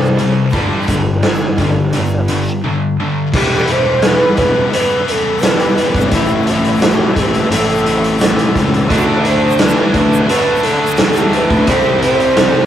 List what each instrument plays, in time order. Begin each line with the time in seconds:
Already playing: picked electric bass G2, distorted electric guitar C3 G3, bansuri C5
0.18 distorted electric guitar C3 G3, closed hi-hat
0.53 picked electric bass G1, distorted electric guitar G2 D3 G3, kick, closed hi-hat
0.88 picked electric bass G1, distorted electric guitar G2 D3, kick, closed hi-hat
1.23 distorted electric guitar G2 D3, snare, closed hi-hat
1.58 picked electric bass G1, distorted electric guitar G2 D3, kick, closed hi-hat
1.93 distorted electric guitar G2 D3, closed hi-hat
2.28 distorted electric guitar G2 D3, closed hi-hat
2.64 distorted electric guitar G2 D3
3.00 distorted electric guitar G2 D3
3.33 picked electric bass E1, distorted electric guitar E3 G3 B3, bansuri G4, kick, crash
3.38 distorted electric guitar E4
3.68 bansuri C5, closed hi-hat
4.02 bansuri B4, snare, closed hi-hat
4.37 picked electric bass E1, bansuri B4, kick, closed hi-hat
4.73 distorted electric guitar E3 G3 B3 E4, bansuri C5, closed hi-hat
4.78 bansuri B4
5.08 bansuri A4 B4, closed hi-hat
5.41 bansuri B4, snare, closed hi-hat
5.60 closed hi-hat
5.78 closed hi-hat
5.95 picked electric bass G#1, kick, closed hi-hat
6.10 picked electric bass A1, distorted electric guitar A2 E3 A3, bansuri E4, kick, closed hi-hat
6.14 distorted electric guitar C4 E4
6.47 bansuri F#4, closed hi-hat
6.51 bansuri E4
6.65 closed hi-hat
6.80 bansuri F#4, snare, closed hi-hat
7.16 picked electric bass A1, bansuri A4, kick, closed hi-hat
7.20 bansuri G4
7.34 closed hi-hat
7.50 picked electric bass A1, distorted electric guitar A2 E3 A3 C4 E4, bansuri A4, closed hi-hat
7.70 closed hi-hat
7.86 closed hi-hat
8.04 closed hi-hat
8.21 snare, closed hi-hat
8.39 closed hi-hat
8.56 picked electric bass C#2, kick, snare, closed hi-hat
8.74 closed hi-hat
8.89 picked electric bass D2, distorted electric guitar D3 F#3 A3 D4 F#4, bansuri F#4, kick, closed hi-hat
9.25 bansuri C5, closed hi-hat
9.59 bansuri C5, snare, closed hi-hat
9.64 bansuri B4
9.94 picked electric bass D2, bansuri B4, kick, closed hi-hat
10.29 distorted electric guitar D3 F#3 A3 D4 F#4, bansuri B4, closed hi-hat
10.63 bansuri A4, closed hi-hat
10.98 bansuri A4, snare, closed hi-hat
11.16 closed hi-hat
11.33 bansuri B4, closed hi-hat
11.50 picked electric bass D2, kick, closed hi-hat
11.67 picked electric bass C2, distorted electric guitar C3 E3 G3 C4 E4 G4, bansuri C5, kick, closed hi-hat
12.02 bansuri C5, closed hi-hat
12.20 closed hi-hat
12.37 snare, closed hi-hat